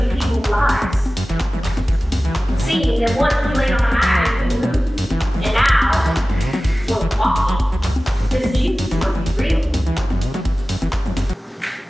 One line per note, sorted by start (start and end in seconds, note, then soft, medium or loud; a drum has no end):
0.00 downlifter medium
0.10 0.39 C#2 loud
0.10 0.14 F#3 medium
0.10 closed hi-hat soft
0.10 shaker soft
0.21 0.29 F#2 loud
0.21 clap medium
0.21 open hi-hat loud
0.21 ride medium
0.21 shaker medium
0.34 closed hi-hat medium
0.34 high conga medium
0.34 shaker soft
0.45 0.74 F#1 loud
0.45 kick loud
0.45 snare loud
0.45 clap loud
0.45 closed hi-hat medium
0.45 ride medium
0.45 shaker soft
0.58 0.64 G#2 medium
0.58 closed hi-hat soft
0.58 shaker soft
0.69 0.76 F#2 medium
0.69 snare soft
0.69 open hi-hat loud
0.69 ride medium
0.69 high conga medium
0.69 shaker medium
0.82 0.86 F#1 loud
0.82 closed hi-hat medium
0.82 mid tom medium
0.82 shaker soft
0.93 1.01 F#1 loud
0.93 1.00 F#2 medium
0.93 kick loud
0.93 closed hi-hat medium
0.93 ride medium
0.93 shaker soft
1.06 closed hi-hat soft
1.06 high conga medium
1.06 shaker soft
1.17 1.24 F#2 loud
1.17 open hi-hat loud
1.17 ride medium
1.17 shaker medium
1.29 1.36 F#1 medium
1.29 1.42 E3 medium
1.29 snare medium
1.29 closed hi-hat medium
1.29 shaker soft
1.40 1.48 F#3 loud
1.40 kick loud
1.40 snare loud
1.40 clap loud
1.40 closed hi-hat medium
1.40 ride medium
1.40 high conga medium
1.40 shaker soft
1.53 1.59 E3 medium
1.53 closed hi-hat soft
1.53 mid tom loud
1.53 shaker soft
1.64 1.93 F#1 medium
1.64 1.69 E2 loud
1.64 clap medium
1.64 open hi-hat loud
1.64 ride medium
1.64 shaker medium
1.77 1.81 F#2 loud
1.77 snare soft
1.77 closed hi-hat medium
1.77 high conga medium
1.77 shaker soft
1.88 1.95 E3 medium
1.88 kick loud
1.88 closed hi-hat medium
1.88 ride medium
1.88 shaker soft
2.01 2.29 C#2 medium
2.01 closed hi-hat soft
2.01 ride soft
2.01 shaker soft
2.12 2.19 F#2 loud
2.12 open hi-hat loud
2.12 ride medium
2.12 high conga medium
2.12 shaker medium
2.25 2.37 E3 medium
2.25 closed hi-hat medium
2.25 shaker soft
2.36 2.65 F#1 medium
2.36 2.43 F#3 loud
2.36 kick loud
2.36 snare loud
2.36 clap loud
2.36 closed hi-hat medium
2.36 ride medium
2.36 shaker soft
2.48 2.61 F#2 medium
2.48 snare soft
2.48 closed hi-hat soft
2.48 mid tom loud
2.48 high conga medium
2.48 shaker soft
2.59 2.70 C#3 medium
2.59 open hi-hat loud
2.59 ride medium
2.59 shaker medium
2.72 2.78 F#3 medium
2.72 snare medium
2.72 closed hi-hat medium
2.72 mid tom loud
2.72 shaker soft
2.83 2.91 F#1 loud
2.83 2.90 E3 medium
2.83 kick loud
2.83 closed hi-hat medium
2.83 ride medium
2.83 high conga medium
2.83 shaker soft
2.96 closed hi-hat soft
2.96 shaker soft
3.07 3.14 F#2 loud
3.07 open hi-hat loud
3.07 ride medium
3.07 shaker medium
3.20 3.27 F#1 medium
3.20 3.26 E3 medium
3.20 closed hi-hat medium
3.20 high conga medium
3.20 shaker soft
3.31 3.35 F#2 medium
3.31 kick loud
3.31 snare loud
3.31 clap loud
3.31 closed hi-hat medium
3.31 ride medium
3.31 shaker soft
3.44 3.50 F#2 medium
3.44 closed hi-hat soft
3.44 mid tom loud
3.44 shaker soft
3.55 3.84 F#1 medium
3.55 3.62 F#2 medium
3.55 open hi-hat loud
3.55 ride medium
3.55 high conga medium
3.55 shaker medium
3.68 3.74 F#3 medium
3.68 closed hi-hat soft
3.68 ride soft
3.68 shaker soft
3.79 kick loud
3.79 closed hi-hat medium
3.79 ride medium
3.79 shaker soft
3.91 4.19 C#2 medium
3.91 3.95 F#3 medium
3.91 closed hi-hat soft
3.91 high conga medium
3.91 shaker soft
4.02 4.17 F#3 loud
4.02 clap medium
4.02 open hi-hat loud
4.02 ride medium
4.02 shaker medium
4.15 4.28 E3 loud
4.15 closed hi-hat medium
4.15 shaker soft
4.26 4.55 F#1 loud
4.26 4.41 F#2 medium
4.26 kick loud
4.26 snare loud
4.26 clap loud
4.26 closed hi-hat medium
4.26 ride medium
4.26 high conga medium
4.26 shaker soft
4.39 4.52 F#3 loud
4.39 closed hi-hat soft
4.39 shaker soft
4.50 4.61 E2 medium
4.50 snare soft
4.50 open hi-hat loud
4.50 ride medium
4.50 shaker medium
4.63 4.72 B2 medium
4.63 closed hi-hat medium
4.63 mid tom loud
4.63 high conga medium
4.63 shaker soft
4.74 4.82 F#1 loud
4.74 4.81 F#2 medium
4.74 kick loud
4.74 closed hi-hat medium
4.74 ride medium
4.74 high conga medium
4.74 shaker soft
4.87 closed hi-hat soft
4.87 shaker soft
4.98 5.05 F#2 loud
4.98 open hi-hat loud
4.98 ride medium
4.98 shaker medium
5.10 5.17 F#1 medium
5.10 5.23 E3 medium
5.10 snare medium
5.10 closed hi-hat medium
5.10 high conga medium
5.10 shaker soft
5.21 5.29 F#3 loud
5.21 kick loud
5.21 snare loud
5.21 clap loud
5.21 closed hi-hat medium
5.21 ride medium
5.21 shaker soft
5.34 5.40 E3 medium
5.34 closed hi-hat soft
5.34 mid tom loud
5.34 shaker soft
5.45 5.74 F#1 medium
5.45 5.50 E2 loud
5.45 clap medium
5.45 open hi-hat medium
5.45 ride medium
5.45 high conga medium
5.45 shaker medium
5.58 5.62 F#2 loud
5.58 snare soft
5.58 closed hi-hat medium
5.58 shaker soft
5.69 5.76 E3 medium
5.69 kick loud
5.69 closed hi-hat medium
5.69 ride medium
5.69 shaker soft
5.82 6.10 C#2 medium
5.82 closed hi-hat soft
5.82 ride soft
5.82 high conga medium
5.82 shaker soft
5.93 6.00 F#2 loud
5.93 open hi-hat loud
5.93 ride medium
5.93 shaker medium
6.06 6.18 E3 medium
6.06 closed hi-hat medium
6.06 shaker soft
6.17 6.46 F#1 medium
6.17 6.24 F#3 loud
6.17 kick loud
6.17 snare loud
6.17 clap loud
6.17 closed hi-hat medium
6.17 ride medium
6.17 high conga medium
6.17 shaker soft
6.29 6.42 F#2 medium
6.29 snare medium
6.29 closed hi-hat soft
6.29 mid tom loud
6.29 shaker soft
6.41 6.51 C#3 medium
6.41 open hi-hat medium
6.41 ride medium
6.41 shaker medium
6.53 6.59 F#3 medium
6.53 snare medium
6.53 closed hi-hat soft
6.53 mid tom loud
6.53 high conga medium
6.53 shaker soft
6.64 6.72 F#1 loud
6.64 6.71 E3 medium
6.64 kick loud
6.64 closed hi-hat medium
6.64 ride medium
6.64 shaker soft
6.77 closed hi-hat soft
6.77 shaker soft
6.88 6.95 F#2 loud
6.88 open hi-hat loud
6.88 ride medium
6.88 high conga medium
6.88 shaker medium
7.01 7.08 F#1 medium
7.01 7.07 E3 medium
7.01 closed hi-hat medium
7.01 shaker soft
7.12 7.16 F#2 medium
7.12 kick loud
7.12 snare loud
7.12 clap loud
7.12 closed hi-hat medium
7.12 ride medium
7.12 shaker soft
7.25 7.31 F#2 medium
7.25 closed hi-hat soft
7.25 mid tom loud
7.25 high conga medium
7.25 shaker soft
7.36 7.65 F#1 medium
7.36 7.43 F#2 medium
7.36 open hi-hat medium
7.36 ride medium
7.36 shaker medium
7.48 7.55 F#3 medium
7.48 closed hi-hat medium
7.48 ride soft
7.48 shaker soft
7.60 kick loud
7.60 closed hi-hat medium
7.60 ride medium
7.60 high conga medium
7.60 shaker soft
7.72 8.01 C#2 medium
7.72 7.76 F#3 medium
7.72 closed hi-hat soft
7.72 shaker soft
7.83 7.90 F#2 loud
7.83 clap medium
7.83 open hi-hat loud
7.83 ride medium
7.83 shaker medium
7.96 closed hi-hat medium
7.96 high conga medium
7.96 shaker soft
8.07 8.36 F#1 medium
8.07 kick loud
8.07 snare loud
8.07 clap loud
8.07 closed hi-hat medium
8.07 ride medium
8.07 shaker soft
8.20 8.26 G#2 medium
8.20 closed hi-hat soft
8.20 shaker soft
8.31 8.38 F#2 medium
8.31 snare soft
8.31 open hi-hat medium
8.31 ride medium
8.31 high conga medium
8.31 shaker medium
8.44 8.47 F#1 loud
8.44 closed hi-hat medium
8.44 mid tom medium
8.44 shaker soft
8.55 8.63 F#1 loud
8.55 8.62 F#2 medium
8.55 kick loud
8.55 closed hi-hat medium
8.55 ride medium
8.55 shaker soft
8.67 closed hi-hat soft
8.67 high conga medium
8.67 shaker soft
8.79 8.86 F#2 loud
8.79 open hi-hat loud
8.79 ride medium
8.79 shaker medium
8.91 8.98 F#1 medium
8.91 9.04 E3 medium
8.91 snare medium
8.91 closed hi-hat medium
8.91 shaker soft
9.02 9.09 F#3 loud
9.02 kick loud
9.02 snare loud
9.02 clap loud
9.02 closed hi-hat medium
9.02 ride medium
9.02 high conga medium
9.02 shaker soft
9.15 9.21 E3 medium
9.15 closed hi-hat soft
9.15 mid tom medium
9.15 shaker soft
9.26 9.55 F#1 medium
9.26 9.30 E2 loud
9.26 open hi-hat medium
9.26 ride medium
9.26 shaker medium
9.39 9.43 F#2 loud
9.39 snare soft
9.39 closed hi-hat medium
9.39 high conga medium
9.39 shaker soft
9.50 9.57 E3 medium
9.50 kick loud
9.50 closed hi-hat medium
9.50 ride medium
9.50 shaker soft
9.63 9.91 C#2 loud
9.63 closed hi-hat soft
9.63 ride soft
9.63 shaker soft
9.74 9.81 F#2 loud
9.74 open hi-hat loud
9.74 ride medium
9.74 high conga medium
9.74 shaker medium
9.86 9.99 E3 medium
9.86 closed hi-hat medium
9.86 shaker soft
9.98 10.26 F#1 medium
9.98 10.05 F#3 loud
9.98 kick loud
9.98 snare loud
9.98 clap loud
9.98 closed hi-hat medium
9.98 ride medium
9.98 shaker soft
10.10 10.23 F#2 medium
10.10 snare soft
10.10 closed hi-hat soft
10.10 mid tom medium
10.10 high conga medium
10.10 shaker soft
10.21 10.32 C#3 medium
10.21 open hi-hat medium
10.21 ride medium
10.21 shaker medium
10.34 10.40 F#3 medium
10.34 snare medium
10.34 closed hi-hat medium
10.34 mid tom medium
10.34 shaker soft
10.45 10.53 F#1 loud
10.45 10.52 E3 medium
10.45 kick loud
10.45 closed hi-hat medium
10.45 ride medium
10.45 high conga medium
10.45 shaker soft
10.58 closed hi-hat soft
10.58 shaker soft
10.69 10.76 F#2 loud
10.69 open hi-hat loud
10.69 ride medium
10.69 shaker medium
10.82 10.89 F#1 medium
10.82 10.88 E3 medium
10.82 closed hi-hat medium
10.82 high conga medium
10.82 shaker soft
10.93 10.97 F#2 medium
10.93 kick loud
10.93 snare loud
10.93 clap loud
10.93 closed hi-hat medium
10.93 ride medium
10.93 shaker soft
11.05 11.12 F#2 medium
11.05 closed hi-hat soft
11.05 mid tom medium
11.05 shaker soft
11.17 11.33 F#1 medium
11.17 11.24 F#2 medium
11.17 snare loud
11.17 open hi-hat medium
11.17 ride medium
11.17 high conga medium
11.17 shaker medium
11.29 11.33 F#3 medium
11.29 closed hi-hat medium
11.29 shaker soft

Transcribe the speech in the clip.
some people's lives. Seeing that once he laid on a mat, he couldn't move, and now was walking. This Jesus must be real.